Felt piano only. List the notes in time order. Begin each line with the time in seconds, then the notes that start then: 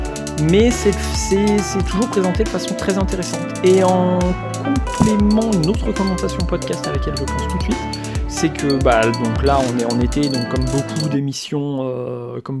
0.05 A4
0.16 A3
0.27 D4
0.38 A3
0.60 D4
0.71 F#4
0.82 A4
0.93 A3
1.04 D4
1.15 A3
1.36 D4
1.47 F#4
1.58 F4
1.69 A#3
1.80 C4
1.91 A#3
2.13 C4
2.24 D4
2.35 F4
2.46 A#3
2.57 C4
2.68 A#3
2.90 C4
3.01 D4
3.12 F4
3.23 A#3
3.34 C4
3.44 A3
3.66 C4
3.77 E4
3.88 G4
3.99 A3
4.10 C4
4.21 A3
4.43 C5
4.54 C4
4.65 A3
4.76 A4
4.87 C5
4.98 A3
5.09 C5
5.20 D4
5.31 G4
5.53 C4
5.64 D4
5.75 C4
5.85 C5
5.96 D4
6.07 G4
6.29 C4
6.40 D4
6.51 C4
6.62 C5
6.73 D4
6.84 F#4
7.06 A3
7.17 D4
7.28 A3
7.39 A4
7.50 D4
7.61 F#4
7.82 A3
7.93 D4
8.04 A3
8.15 A4
8.26 D4
8.37 F#4
8.59 A#3
8.70 C4
8.81 A#3
8.92 F4
9.03 C4
9.14 D4
9.36 A#3
9.47 C4
9.58 A#3
9.69 F4
9.79 C4
9.90 D4
10.12 A#3
10.23 C4
10.34 A3
10.45 G4
10.56 C4
10.67 E4
10.89 A3
11.00 C4
11.11 A3